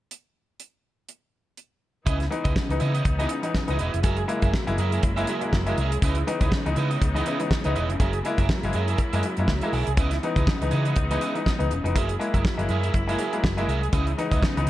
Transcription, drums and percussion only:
0.11 closed hi-hat
0.60 closed hi-hat
1.09 closed hi-hat
1.57 closed hi-hat
2.07 kick, closed hi-hat
2.20 snare, closed hi-hat
2.32 closed hi-hat
2.45 kick, closed hi-hat
2.56 kick, snare
2.70 closed hi-hat
2.80 closed hi-hat
2.95 closed hi-hat
3.05 kick, closed hi-hat
3.20 closed hi-hat
3.29 closed hi-hat
3.43 closed hi-hat
3.54 kick, snare
3.68 closed hi-hat
3.79 closed hi-hat
3.94 closed hi-hat
4.03 kick, closed hi-hat
4.17 closed hi-hat
4.29 closed hi-hat
4.42 kick, closed hi-hat
4.54 kick, snare
4.67 closed hi-hat
4.78 closed hi-hat
4.92 closed hi-hat
5.03 kick, closed hi-hat
5.17 closed hi-hat
5.27 closed hi-hat
5.41 closed hi-hat
5.53 kick, snare
5.67 closed hi-hat
5.78 closed hi-hat
5.92 closed hi-hat
6.02 kick, closed hi-hat
6.15 closed hi-hat
6.28 closed hi-hat
6.41 kick, closed hi-hat
6.52 kick, snare
6.66 closed hi-hat
6.76 closed hi-hat
6.91 closed hi-hat
7.02 kick, closed hi-hat
7.16 closed hi-hat
7.26 closed hi-hat
7.40 closed hi-hat
7.51 kick, snare
7.64 closed hi-hat
7.76 closed hi-hat
7.90 closed hi-hat
8.00 kick, closed hi-hat
8.13 closed hi-hat
8.25 closed hi-hat
8.38 kick, closed hi-hat
8.49 kick, snare
8.63 closed hi-hat
8.73 closed hi-hat
8.88 closed hi-hat
8.98 kick, closed hi-hat
9.13 closed hi-hat
9.23 closed hi-hat
9.37 closed hi-hat
9.48 kick, snare
9.61 closed hi-hat
9.73 open hi-hat
9.87 closed hi-hat
9.97 kick, closed hi-hat
10.11 snare, closed hi-hat
10.23 closed hi-hat
10.36 kick, closed hi-hat
10.47 kick, snare
10.62 closed hi-hat
10.71 closed hi-hat
10.85 closed hi-hat
10.96 kick, closed hi-hat
11.11 closed hi-hat
11.21 closed hi-hat
11.35 closed hi-hat
11.46 kick, snare
11.60 closed hi-hat
11.71 closed hi-hat
11.86 closed hi-hat
11.96 kick, closed hi-hat
12.09 closed hi-hat
12.21 closed hi-hat
12.34 kick, closed hi-hat
12.45 kick, snare
12.59 closed hi-hat
12.69 closed hi-hat
12.83 closed hi-hat
12.94 kick, closed hi-hat
13.09 closed hi-hat
13.19 closed hi-hat
13.33 closed hi-hat
13.44 kick, snare
13.58 closed hi-hat
13.69 closed hi-hat
13.83 closed hi-hat
13.93 kick, closed hi-hat
14.07 closed hi-hat
14.19 closed hi-hat
14.32 kick, closed hi-hat
14.43 kick, snare
14.57 closed hi-hat

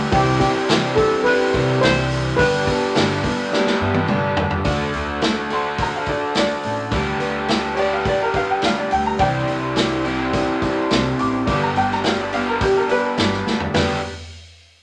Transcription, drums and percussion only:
0.12 kick, open hi-hat
0.41 kick, open hi-hat
0.69 snare, open hi-hat
0.97 kick, open hi-hat
1.26 open hi-hat
1.54 kick, open hi-hat
1.83 snare, open hi-hat
2.11 open hi-hat
2.39 kick, open hi-hat
2.67 kick, open hi-hat
2.95 snare, open hi-hat
3.24 kick, open hi-hat
3.53 snare
3.67 snare
3.94 high tom
4.08 mid tom
4.37 floor tom
4.51 floor tom
4.65 kick, open hi-hat
4.94 open hi-hat
5.22 snare, open hi-hat
5.50 open hi-hat
5.78 kick, open hi-hat
6.06 kick, open hi-hat
6.35 snare, open hi-hat
6.63 open hi-hat
6.91 kick, open hi-hat
7.20 open hi-hat
7.48 snare, open hi-hat
7.77 open hi-hat
8.05 kick, open hi-hat
8.34 kick, open hi-hat
8.62 snare, open hi-hat
8.91 open hi-hat
9.19 kick, open hi-hat
9.48 open hi-hat
9.76 snare, open hi-hat
10.05 open hi-hat
10.33 kick, open hi-hat
10.62 kick, open hi-hat
10.91 snare, open hi-hat
11.19 open hi-hat
11.47 kick, open hi-hat
11.76 open hi-hat
11.91 snare
12.04 snare, open hi-hat
12.33 open hi-hat
12.61 kick, open hi-hat
12.89 open hi-hat
13.18 snare, open hi-hat
13.33 snare
13.47 snare
13.60 floor tom
13.74 snare, floor tom, open hi-hat

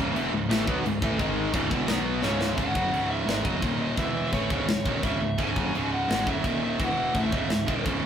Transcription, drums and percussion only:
0.16 china
0.51 snare, china
0.67 kick
0.86 china
1.02 kick
1.19 kick, china
1.54 kick, china
1.71 kick
1.88 snare, china
2.23 snare
2.41 snare
2.58 kick, china
2.75 kick
2.94 china
3.29 snare, china
3.45 kick
3.62 kick, china
3.98 kick, china
4.33 kick, china
4.50 kick
4.69 snare, china
4.86 kick
5.03 kick, china
5.38 kick, china
5.56 kick
5.75 china
6.11 snare, china
6.27 kick
6.44 kick, china
6.80 kick, china
7.15 kick, china
7.32 kick
7.50 snare, china
7.68 kick
7.86 kick, china

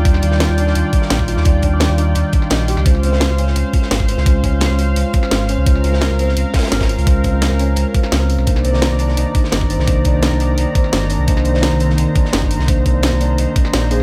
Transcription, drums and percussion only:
0.05 kick, closed hi-hat
0.14 snare
0.22 closed hi-hat
0.32 snare
0.40 snare, closed hi-hat
0.58 closed hi-hat, open hi-hat
0.67 snare
0.75 closed hi-hat
0.93 kick, closed hi-hat
1.02 snare
1.10 snare, closed hi-hat
1.19 kick
1.28 closed hi-hat, open hi-hat
1.37 snare
1.45 kick, closed hi-hat
1.62 kick, closed hi-hat
1.80 snare, closed hi-hat
1.98 closed hi-hat, open hi-hat
2.15 closed hi-hat
2.33 kick, closed hi-hat
2.42 snare
2.50 snare, closed hi-hat
2.68 closed hi-hat, open hi-hat
2.77 snare
2.86 kick, closed hi-hat
2.95 snare
3.03 closed hi-hat
3.12 snare
3.20 snare, closed hi-hat
3.38 closed hi-hat, open hi-hat
3.47 snare
3.56 closed hi-hat
3.73 kick, closed hi-hat
3.82 snare
3.91 snare, closed hi-hat
4.00 kick
4.08 closed hi-hat, open hi-hat
4.17 snare
4.26 kick, closed hi-hat
4.44 kick, closed hi-hat
4.61 snare, closed hi-hat
4.79 closed hi-hat, open hi-hat
4.96 closed hi-hat
5.13 kick, closed hi-hat
5.23 snare
5.31 snare, closed hi-hat
5.49 closed hi-hat, open hi-hat
5.66 kick, closed hi-hat
5.75 snare
5.84 closed hi-hat
5.93 snare
6.01 snare, closed hi-hat
6.19 closed hi-hat, open hi-hat
6.28 snare
6.37 closed hi-hat
6.54 kick, snare, closed hi-hat
6.59 snare, closed hi-hat
6.63 snare, closed hi-hat
6.67 snare, closed hi-hat
6.72 snare, closed hi-hat
6.81 kick, snare, closed hi-hat
6.89 open hi-hat
6.98 closed hi-hat
7.07 kick, closed hi-hat
7.24 kick, closed hi-hat
7.42 snare, closed hi-hat
7.59 closed hi-hat, open hi-hat
7.76 closed hi-hat
7.94 kick, closed hi-hat
8.03 snare
8.12 snare, closed hi-hat
8.30 open hi-hat
8.38 snare
8.47 kick, closed hi-hat
8.56 snare
8.64 closed hi-hat
8.74 snare
8.82 snare, closed hi-hat
8.99 closed hi-hat, open hi-hat
9.08 snare
9.17 closed hi-hat
9.35 kick, closed hi-hat
9.44 snare
9.52 snare, closed hi-hat
9.61 kick
9.70 closed hi-hat, open hi-hat
9.80 snare
9.88 kick, closed hi-hat
10.05 kick, closed hi-hat
10.22 snare, closed hi-hat
10.40 closed hi-hat, open hi-hat
10.58 closed hi-hat
10.75 kick, closed hi-hat
10.84 snare
10.93 snare, closed hi-hat
11.10 closed hi-hat, open hi-hat
11.28 kick, closed hi-hat
11.37 snare
11.45 closed hi-hat
11.54 snare
11.62 snare, closed hi-hat
11.80 closed hi-hat, open hi-hat
11.90 snare
11.98 closed hi-hat
12.15 kick, closed hi-hat
12.25 snare
12.33 snare, closed hi-hat
12.42 kick
12.51 closed hi-hat, open hi-hat
12.59 snare
12.68 kick, closed hi-hat
12.86 kick, closed hi-hat
13.03 snare, closed hi-hat
13.21 closed hi-hat, open hi-hat
13.38 closed hi-hat
13.56 kick, closed hi-hat
13.65 snare
13.73 snare, closed hi-hat
13.91 closed hi-hat, open hi-hat

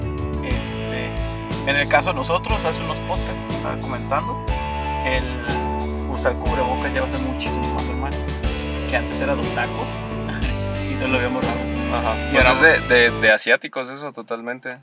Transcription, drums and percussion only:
0.01 mid tom
0.18 mid tom
0.33 floor tom
0.50 kick, closed hi-hat, tambourine
0.83 closed hi-hat
1.16 kick, closed hi-hat, tambourine
1.49 snare, closed hi-hat
1.83 closed hi-hat, tambourine
2.01 tambourine
2.16 closed hi-hat
2.49 kick, closed hi-hat, tambourine
2.83 closed hi-hat
3.16 kick, closed hi-hat, tambourine
3.49 snare, closed hi-hat
3.82 closed hi-hat, tambourine
3.99 tambourine
4.15 closed hi-hat
4.47 kick, closed hi-hat, tambourine
4.81 closed hi-hat
5.14 kick, closed hi-hat, tambourine
5.48 snare, closed hi-hat
5.80 closed hi-hat, tambourine
5.98 tambourine
6.14 closed hi-hat
6.46 kick, snare, tambourine
6.81 snare
6.96 snare
7.13 snare, tambourine
7.46 snare
7.63 snare
7.78 snare, tambourine
8.11 snare
8.28 snare
8.43 kick, crash, tambourine
8.76 ride
9.09 ride, tambourine
9.42 snare, ride
9.75 ride, tambourine
10.08 ride
10.42 kick, crash
10.74 ride
11.08 ride
11.41 snare, ride
11.75 ride
12.08 ride
12.41 kick, ride
12.74 ride
13.06 ride

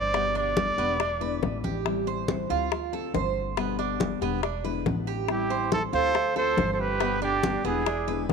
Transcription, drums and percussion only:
0.14 high bongo, high conga
0.36 high bongo, high conga
0.57 high bongo, high conga
0.78 high bongo
1.00 high bongo, high conga
1.21 high bongo, high conga
1.43 high bongo, low bongo, high conga
1.64 high conga
1.86 high bongo, high conga
2.07 high bongo, high conga
2.28 high bongo, high conga
2.50 high bongo, high conga
2.72 high bongo, high conga
2.93 high bongo, high conga
3.14 high bongo, low bongo, high conga
3.57 high bongo, high conga
3.79 high bongo, high conga
4.00 high bongo, high conga
4.22 high bongo
4.43 high bongo, high conga
4.65 high bongo, high conga
4.86 high bongo, low bongo, high conga
5.28 high bongo, high conga
5.50 high bongo, high conga
5.72 high bongo, high conga
5.93 high bongo, high conga
6.15 high bongo, high conga
6.36 high bongo, high conga
6.58 high bongo, low bongo, high conga
7.01 high bongo, high conga
7.22 high bongo, high conga
7.43 high bongo, high conga
7.65 high bongo
7.86 high bongo, high conga
8.08 high bongo, high conga

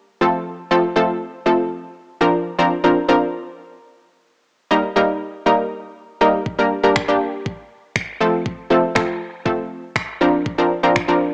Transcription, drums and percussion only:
6.46 kick
6.96 finger snap, kick
7.46 kick
7.96 finger snap, kick
8.46 kick
8.96 finger snap, kick
9.46 kick
9.96 finger snap, kick
10.46 kick
10.96 finger snap, kick

